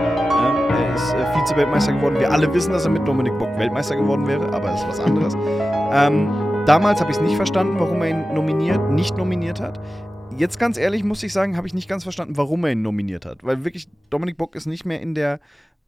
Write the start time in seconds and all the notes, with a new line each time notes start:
Already playing: A#1 D#4 C#5
0.04 D#5
0.17 G5
0.30 C#6
0.43 D#5
0.56 C#5
0.70 B1
0.82 D#4
0.95 B4
1.09 D#5
1.22 G#5
1.35 B5
1.48 D#5
1.61 B4
1.75 C#2
1.88 C#4
2.01 A#4
2.15 C#5
2.28 D#2
2.42 C#4
2.56 G4
2.70 C#5
2.85 G#2
3.00 B3
3.14 G#4
3.28 B4
3.43 D#5
3.57 G#5
3.71 B4
3.86 G#4
3.99 G#2
4.13 B3
4.27 G#4
4.40 B4
4.53 D#5
4.67 G#5
4.80 B4
4.93 G#4
5.07 G#2
5.20 C#4
5.33 G#4
5.47 C#5
5.60 E5
5.73 G#5
5.86 C#5
6.00 G#4
6.13 G#2
6.27 B3
6.40 G#4
6.54 B4
6.68 D#5
6.82 G#5
6.97 B4
7.11 G#4
7.27 G#2
7.42 C#4
7.59 G4
7.75 C#5
7.93 D#5
8.11 G5
8.30 C#5
8.49 G4
8.69 G#1 D#2 G#3 B3 D#4 G#4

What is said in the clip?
Ähm, er ist äh, Vize-Weltmeister geworden. Wir alle wissen, dass er mit Dominik Bock Weltmeister geworden wäre, aber es ist was anderes. ähm, damals habe ich es nicht verstanden, warum er ihn nominiert, nicht nominiert hat. Jetzt ganz ehrlich muss ich sagen, habe ich nicht ganz verstanden, warum er ihn nominiert hat. Weil wirklich, Dominik Bock ist nicht mehr in der,